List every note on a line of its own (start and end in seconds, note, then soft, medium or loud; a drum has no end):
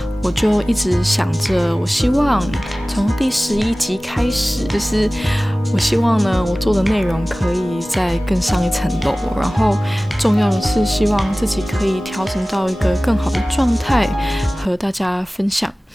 0.00 0.85 G#1 medium
0.00 1.99 G#2 medium
0.00 8.49 D#3 medium
0.00 0.38 B3 medium
0.00 0.38 D#4 medium
0.00 0.39 G#4 medium
0.24 shaker medium
0.33 14.65 D#5 medium
0.33 kick medium
0.38 0.92 B3 medium
0.38 0.92 D#4 medium
0.38 0.92 G#4 medium
0.38 finger snap medium
0.38 shaker medium
0.43 8.49 B3 medium
0.43 4.40 G#4 medium
0.52 shaker medium
0.78 shaker medium
0.91 1.93 G#2 loud
0.91 1.45 B3 medium
0.91 2.54 D#4 medium
0.91 2.54 G#4 medium
0.91 kick medium
0.91 shaker medium
1.06 shaker soft
1.34 shaker medium
1.38 shaker soft
1.42 2.54 B3 medium
1.42 finger snap medium
1.42 kick loud
1.42 shaker soft
1.46 shaker medium
1.59 shaker soft
1.86 shaker medium
2.00 3.01 G#1 medium
2.00 4.15 G#2 medium
2.00 kick medium
2.00 shaker medium
2.14 shaker soft
2.41 shaker medium
2.54 3.08 B3 medium
2.54 3.08 D#4 medium
2.54 3.09 G#4 medium
2.54 finger snap soft
2.54 kick medium
2.54 shaker medium
2.63 finger snap medium
2.68 finger snap medium
2.68 shaker medium
2.94 shaker medium
3.08 3.62 B3 medium
3.08 4.71 D#4 medium
3.08 4.71 G#4 medium
3.08 kick loud
3.08 shaker medium
3.21 shaker soft
3.49 shaker medium
3.62 4.70 B3 medium
3.62 finger snap medium
3.62 kick medium
3.62 shaker medium
3.77 shaker soft
4.03 shaker medium
4.16 5.17 G#1 medium
4.16 6.32 G#2 medium
4.16 kick medium
4.16 shaker medium
4.23 10.21 A#4 medium
4.30 shaker soft
4.57 shaker medium
4.70 5.24 B3 medium
4.70 5.24 D#4 medium
4.70 5.25 G#4 medium
4.70 finger snap medium
4.70 kick loud
4.70 shaker medium
4.84 shaker soft
4.93 shaker soft
5.02 shaker soft
5.12 shaker medium
5.24 6.25 G#2 loud
5.24 5.79 B3 medium
5.24 6.87 D#4 medium
5.24 6.87 G#4 medium
5.24 kick loud
5.24 shaker medium
5.38 shaker soft
5.65 shaker medium
5.78 6.87 B3 medium
5.78 finger snap medium
5.78 kick loud
5.78 shaker medium
5.93 shaker soft
6.19 shaker medium
6.32 7.33 G#1 medium
6.32 8.48 G#2 medium
6.32 kick medium
6.32 shaker medium
6.46 shaker soft
6.73 shaker medium
6.86 7.40 B3 medium
6.86 7.41 D#4 medium
6.86 7.42 G#4 medium
6.86 finger snap medium
6.86 kick medium
6.86 shaker medium
7.27 shaker medium
7.34 shaker medium
7.41 7.95 B3 medium
7.41 9.04 D#4 medium
7.41 8.79 G#4 medium
7.41 kick loud
7.41 shaker medium
7.47 shaker soft
7.54 shaker soft
7.81 shaker medium
7.94 9.10 B3 medium
7.94 finger snap loud
7.94 kick loud
7.94 shaker medium
8.08 8.42 G#1 loud
8.08 shaker soft
8.35 shaker soft
8.40 shaker soft
8.44 9.00 F#5 medium
8.44 shaker soft
8.48 9.50 G#1 medium
8.48 10.64 G#2 medium
8.48 12.81 F#3 medium
8.48 kick medium
8.48 open hi-hat medium
8.48 shaker soft
8.48 shaker medium
8.53 shaker medium
8.58 shaker medium
8.63 shaker soft
8.89 open hi-hat soft
8.89 shaker medium
9.01 9.57 C4 medium
9.01 9.58 F#4 medium
9.01 9.59 G#4 medium
9.01 9.58 F#5 medium
9.01 finger snap medium
9.01 kick loud
9.01 shaker medium
9.13 12.81 C4 medium
9.13 open hi-hat soft
9.13 shaker medium
9.44 open hi-hat medium
9.44 shaker medium
9.54 10.58 G#2 loud
9.54 10.11 C4 medium
9.54 10.33 G#5 loud
9.54 kick loud
9.54 open hi-hat medium
9.54 shaker medium
9.59 11.19 F#4 medium
9.59 11.19 G#4 medium
9.72 shaker soft
9.98 14.65 G#4 medium
9.98 open hi-hat medium
9.98 shaker medium
10.11 11.18 C4 medium
10.11 finger snap loud
10.11 kick medium
10.11 open hi-hat medium
10.11 shaker medium
10.25 open hi-hat soft
10.25 shaker soft
10.36 10.61 F#5 medium
10.51 open hi-hat medium
10.51 shaker medium
10.63 11.66 G#1 medium
10.63 12.86 G#2 medium
10.63 10.89 F#5 loud
10.63 kick medium
10.63 open hi-hat medium
10.63 shaker medium
10.72 shaker soft
10.79 open hi-hat soft
10.90 11.95 D#5 medium
11.06 open hi-hat soft
11.06 shaker medium
11.19 11.73 C4 medium
11.19 11.73 F#4 medium
11.19 11.74 G#4 medium
11.19 finger snap medium
11.19 kick medium
11.19 open hi-hat medium
11.19 shaker medium
11.32 open hi-hat soft
11.32 shaker soft
11.60 open hi-hat medium
11.60 shaker soft
11.66 shaker soft
11.73 12.27 C4 medium
11.73 13.20 F#4 medium
11.73 13.11 G#4 medium
11.73 kick medium
11.73 open hi-hat medium
11.73 shaker medium
11.80 shaker soft
11.86 open hi-hat soft
11.86 shaker soft
12.13 shaker medium
12.20 open hi-hat medium
12.24 13.42 C4 medium
12.24 12.78 D#5 medium
12.24 finger snap loud
12.24 kick medium
12.24 shaker soft
12.32 shaker soft
12.36 shaker soft
12.40 open hi-hat soft
12.40 shaker soft
12.45 shaker soft
12.50 shaker soft
12.67 open hi-hat medium
12.67 shaker medium
12.80 13.82 C#2 medium
12.80 14.65 C#3 medium
12.80 14.65 E3 medium
12.80 13.31 D#5 medium
12.80 kick medium
12.80 open hi-hat medium
12.80 shaker medium
12.95 shaker soft
13.11 14.65 C#4 medium
13.22 open hi-hat soft
13.22 shaker soft
13.26 shaker soft
13.29 shaker soft
13.32 13.90 F#5 loud
13.32 shaker medium
13.35 13.89 C#4 medium
13.35 13.90 D#4 medium
13.35 13.91 G#4 medium
13.35 finger snap medium
13.35 kick medium
13.35 shaker medium
13.48 open hi-hat soft
13.48 shaker soft
13.54 shaker soft
13.58 shaker soft
13.63 shaker soft
13.68 open hi-hat medium
13.68 shaker soft
13.72 shaker soft
13.76 shaker medium
13.87 14.65 G#1 loud
13.87 14.44 C#4 medium
13.87 14.65 D#4 medium
13.87 14.65 G#4 medium
13.87 14.11 G#5 loud
13.87 kick loud
13.87 open hi-hat medium
13.87 shaker medium
14.03 shaker soft
14.13 14.65 G#5 loud
14.30 open hi-hat medium
14.30 shaker soft
14.39 kick loud
14.39 shaker medium
14.43 14.65 C#4 medium
14.43 open hi-hat medium
14.43 shaker medium
14.48 shaker medium
14.56 open hi-hat soft
14.56 shaker soft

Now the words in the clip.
我就一直想着，我希望从第十一集开始，就是。我希望呢，我做的内容可以再更上一层楼，然后重要的是希望自己可以调整到一个更好的状态，和大家分享